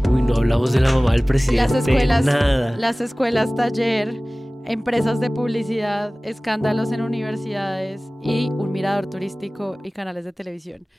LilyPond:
<<
  \new Staff \with { instrumentName = "Grand piano" } { \time 4/4 \key fis \minor \tempo 4 = 146 <cis a fis' a'>1 | <d b fis' a'>1 | <cis a fis' a'>1 | <d a fis' a'>1 |
<cis a fis' a'>1 | <d b fis' a'>1 | }
  \new Staff \with { instrumentName = "808-style bass" } { \clef bass \time 4/4 \key fis \minor fis,,4~ fis,,16 cis8 a,,8. fis,,4. | r8 fis,,8 fis,16 r8 eis,,16 r2 | r1 | r1 |
r1 | r1 | }
  \new DrumStaff \with { instrumentName = "Drums" } \drummode { \time 4/4 <hh bd>8. hh16 r8 hh16 bd16 <hc hh>8 bd16 hh16 r16 hh16 <hh ss>8 | hh8. hh16 ss8 hh16 bd16 r4 r4 | hh4 r4 r4 r4 | r4 r4 r4 r4 |
r4 r4 r4 r4 | r4 r4 r4 r4 | }
>>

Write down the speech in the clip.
Uy, no hablamos de la mamá del presidente. Las escuelas, nada. las escuelas taller, empresas de publicidad, escándalos en universidades y un mirador turístico y canales de televisión.